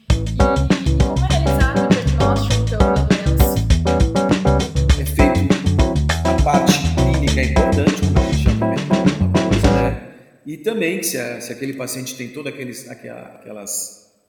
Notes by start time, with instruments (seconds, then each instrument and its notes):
0.10 fingered electric bass A1, tine electric piano A2 E3, kick, closed hi-hat, muted conga
0.27 closed hi-hat
0.39 tine electric piano G3 B3 C#4, kick, closed hi-hat, muted conga, high conga
0.56 fingered electric bass C#2, tine electric piano B3 C#4, closed hi-hat
0.70 tine electric piano B3 C#4, snare
0.86 fingered electric bass C#2, tine electric piano A2 E3, closed hi-hat
0.99 tine electric piano G3 B3 C#4, kick, closed hi-hat, low conga
1.16 fingered electric bass C2, closed hi-hat
1.30 fingered electric bass C#2, closed hi-hat, muted conga
1.45 tine electric piano G3 B3 C#4, snare, closed hi-hat
1.59 tine electric piano A2 E3, kick, closed hi-hat
1.75 tine electric piano G3 B3 C#4, closed hi-hat, high conga
1.90 tine electric piano A2 E3, snare, high conga
2.06 fingered electric bass C#2, snare, closed hi-hat
2.20 fingered electric bass G1, tine electric piano G3 B3 C#4, closed hi-hat, muted conga, low conga
2.36 fingered electric bass G#1, closed hi-hat
2.50 fingered electric bass A1, tine electric piano A2 E3, closed hi-hat
2.67 closed hi-hat
2.80 tine electric piano G3 B3 C#4, kick, closed hi-hat, muted conga, high conga
2.96 fingered electric bass C#2, tine electric piano B3 C#4, closed hi-hat
3.10 tine electric piano B3 C#4, muted fingered electric bass stroke, snare, muted conga
3.26 fingered electric bass C#2, tine electric piano A2 E3, closed hi-hat
3.40 tine electric piano G3 B3 C#4, kick, closed hi-hat, muted conga, low conga
3.56 fingered electric bass A1, closed hi-hat
3.70 fingered electric bass E2, kick, closed hi-hat
3.86 tine electric piano G3 B3 C#4, snare, closed hi-hat
3.99 tine electric piano A2 E3, kick, closed hi-hat
4.15 tine electric piano G3 B3 C#4, closed hi-hat, high conga
4.29 muted fingered electric bass stroke, snare, high conga
4.45 fingered electric bass C#2, tine electric piano G3 B3 C#4, closed hi-hat
4.59 closed hi-hat, muted conga, low conga
4.75 fingered electric bass C#2, tine electric piano A2 E3, closed hi-hat
4.89 fingered electric bass D2, tine electric piano D3, kick, closed hi-hat
5.06 closed hi-hat
5.19 tine electric piano F#3 C4 E4, kick, closed hi-hat, high conga
5.35 fingered electric bass F#2, tine electric piano C4 E4, closed hi-hat
5.48 tine electric piano C4 E4, muted fingered electric bass stroke, snare, muted conga
5.64 fingered electric bass F#2, tine electric piano D3, closed hi-hat
5.78 tine electric piano F#3 C4 E4, kick, closed hi-hat, low conga
5.95 fingered electric bass D2, closed hi-hat
6.09 fingered electric bass E2, closed hi-hat
6.25 tine electric piano F#3 C4 E4, snare, closed hi-hat
6.38 tine electric piano D3, kick, closed hi-hat
6.53 tine electric piano F#3 C4 E4, closed hi-hat, high conga
6.68 tine electric piano D3, snare, high conga
6.84 fingered electric bass E2, snare, closed hi-hat
6.97 fingered electric bass C2, tine electric piano F#3 C4 E4, closed hi-hat, low conga
7.13 fingered electric bass C#2, tine electric piano C4 E4, closed hi-hat
7.27 fingered electric bass D2, tine electric piano D3, closed hi-hat
7.43 closed hi-hat
7.56 tine electric piano F#3 C4 E4, kick, closed hi-hat, high conga
7.72 fingered electric bass F#2, closed hi-hat
7.86 tine electric piano C4 E4, muted fingered electric bass stroke, snare
8.02 fingered electric bass F#2, tine electric piano D3, closed hi-hat
8.16 tine electric piano F#3 C4 E4, kick, open hi-hat, muted conga, low conga
8.32 fingered electric bass D2, closed hi-hat
8.46 fingered electric bass A2, kick, snare, muted conga
8.61 tine electric piano F#3 C4 E4
8.76 tine electric piano D3, snare, muted conga
8.90 tine electric piano F#3 C4 E4, snare, high conga
9.04 tine electric piano D3, muted fingered electric bass stroke, snare, high conga
9.21 fingered electric bass F#2
9.34 tine electric piano F#3 C4 E4, snare, muted conga, low conga
9.50 fingered electric bass G#1, tine electric piano C4 E4, snare
9.63 fingered electric bass A1, tine electric piano G3 B3 C#4, kick, snare, crash, high conga